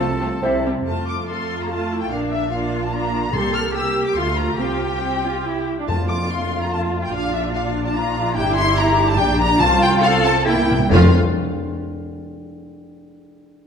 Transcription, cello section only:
Already playing: C3
0.43 C3
1.29 A4
1.70 F4
2.11 D4
2.52 F4
3.33 A4
3.74 G4
4.16 F4
4.59 G4
5.88 F4
7.14 D4
7.95 F4
8.36 E4
9.18 D4
9.60 F4
10.03 A4
10.47 E4
10.92 F2

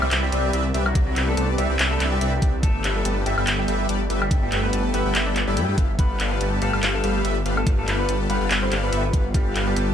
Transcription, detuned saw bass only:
0.02 C2
0.11 C2
0.32 C2
0.53 C2
0.74 C2
0.95 C2
1.16 C2
1.37 C2
1.58 C2
1.70 C2
1.79 C2
2.00 C2
2.21 C2
2.42 C2
2.63 G1
2.84 G1
3.05 G1
3.26 G1
3.38 G1
3.47 G1
3.68 G1
3.89 G1
4.10 G1
4.31 G1
4.52 G1
4.73 G1
4.94 G1
5.06 G1
5.15 G1
5.48 G1
5.57 G2
5.69 G2
5.78 G1
5.99 G1
6.20 G1
6.41 G1
6.62 G1
6.73 G1
6.83 G1
7.04 G1
7.25 G1
7.46 G1
7.67 G1
7.88 G1
8.09 G1
8.29 G1
8.41 G1
8.51 G1
8.71 G1
8.92 G1
9.13 G1
9.34 G1
9.55 G1
9.76 G1

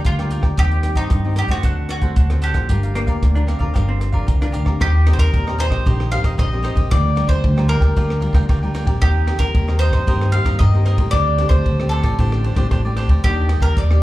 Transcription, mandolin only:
0.06 F4
0.59 G4
0.97 D#4
1.38 G4
1.51 F#4
1.90 F#4
2.44 G4
4.82 G4
5.13 C5
5.19 A#4
5.60 C5
6.12 F5
6.39 D#5
6.91 D5
7.29 C5
7.69 A#4
9.02 G4
9.39 A#4
9.79 C5
10.32 F5
10.59 D#5
11.11 D5
11.49 C5
11.89 A4
13.24 G4
13.62 A#4
13.78 D5

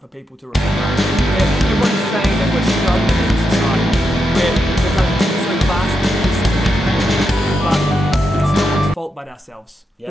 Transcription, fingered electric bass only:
0.55 G1
1.19 G1
1.40 G1
1.61 D2
2.25 A1
2.88 A2
3.09 E2
3.30 A1
3.93 E1
4.57 E1
4.78 E1
4.99 B1
5.62 F#1
6.25 F#2
6.45 A1
6.66 F#1
7.30 G1
8.14 G1

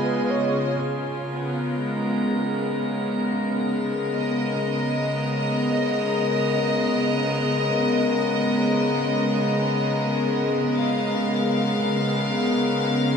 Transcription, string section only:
Already playing: C#3 G#3 B3 F4 D#5
0.78 C#3
1.33 B3
1.73 G#3
3.67 A#4
4.16 D#5
10.78 F5

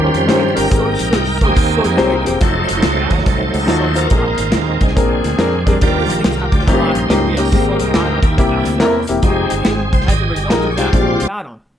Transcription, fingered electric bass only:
Already playing: D#2
0.15 F2
0.29 G2
0.58 G1
0.71 G#1
1.00 A#1
1.15 C2
1.42 D2
1.57 D#2
1.85 F2
2.00 C2
2.27 E1
2.41 F1
2.71 F#1
2.85 C#2
3.11 D#2
3.26 C2
3.54 C#2
3.70 D#2
4.11 A#1
4.38 G#1
4.54 D#2
4.81 C2
4.97 A#1
5.25 D2
5.39 F2
5.82 D#2
6.10 A#1
6.25 C2
6.52 D2
6.68 G1
6.95 A#1
7.10 C#2
7.53 G#1
7.81 C2
7.96 D2
8.23 D#2
8.38 C2
8.66 D2
8.82 E2
9.10 E1
9.23 F1
9.52 G1
9.66 G#1
9.93 C2
10.09 G#1
10.36 G1
10.52 A#1
10.80 C2
10.93 A#1
11.22 C2

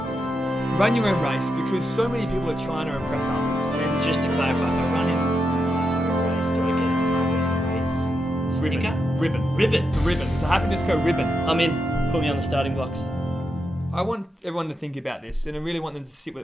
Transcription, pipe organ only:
Already playing: C3 C5
0.05 G3 E4
2.97 C3 A3 D4 C5
6.10 C4
9.93 C3 A3 C4 C5

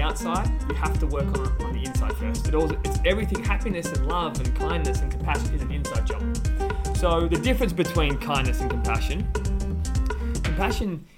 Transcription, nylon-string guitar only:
0.20 A#3
0.45 D#4
0.60 C4
0.85 G4
0.95 D#4
1.20 G3
1.35 G4
1.45 C5
1.60 A#4
1.85 C4
1.95 C4
2.20 A#3
2.45 D#4
2.60 G4
2.85 G4
2.95 D#4
3.35 A#3
3.45 D#4
3.60 C4
3.85 C5
3.95 C4
4.20 A#3
4.45 D#4
4.60 G4
4.85 G4
4.95 D#4
5.35 A#3
5.45 D#4
5.60 C4
5.85 C5
5.95 C4
6.20 A#3
6.45 D#4
6.60 G4
6.85 G4
6.95 D#4
7.35 A#3
7.45 D#4
7.60 C4
7.85 C5
7.95 C4
8.20 A#3
8.45 D#4
8.60 G4
8.85 G4
8.95 D#4
9.35 G3
9.45 G3
9.60 G3
9.85 C4
9.95 C4
10.20 A#3
10.45 D#4
10.60 G4

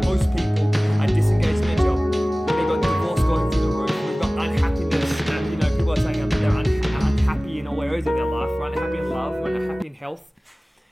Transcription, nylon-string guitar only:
0.03 C#5
0.37 D#4
0.72 D#4
1.07 F#4
1.41 G#3
1.76 C#4
2.12 C#4
2.46 D#4
2.81 C#5
3.16 D#4
3.52 D#4
3.87 F#4
4.21 G#3
4.56 C#4
4.91 C#4
5.27 D#4
5.62 C#5
5.97 D#4
6.31 D#4
6.66 F#4
7.01 G#3
7.35 C#4
7.71 C#4
8.06 D#4
8.41 C#5
8.75 D#4
9.11 E4
9.45 F#4

